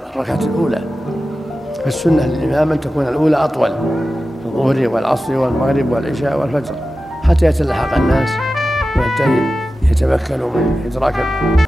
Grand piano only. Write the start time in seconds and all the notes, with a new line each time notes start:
0.30 G2 D3
0.36 F3 A#3
0.41 A4
1.05 D3 A3 G4
1.50 F5
1.64 D5
1.79 C5
1.94 A#4
2.07 D2 D3 E3 F3 C5
3.15 F5
3.37 E5
3.58 D5
3.75 A2 E3
3.80 A#3 G4
3.86 C#5
4.51 G3 C#4 A4 C#5
4.95 E5
5.10 G5
5.23 A5
5.38 A#5
5.49 D#2 D#3 G3 F4
5.55 C#5
6.67 D#5
6.82 F5
6.97 G5
7.11 A#5
7.95 D3 G3 C4 E4
9.24 D3 G3 C4 E4
10.54 E3 A3 D4 F#4
11.41 E3 A3 D4 F#4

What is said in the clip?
الركعة الأولى. فالسنة للإمام أن تكون الأولى أطول في الظهر والعصر والمغرب والعشاء والفجر. حتى يتلحق الناس وحتى يتمكنوا من إدراك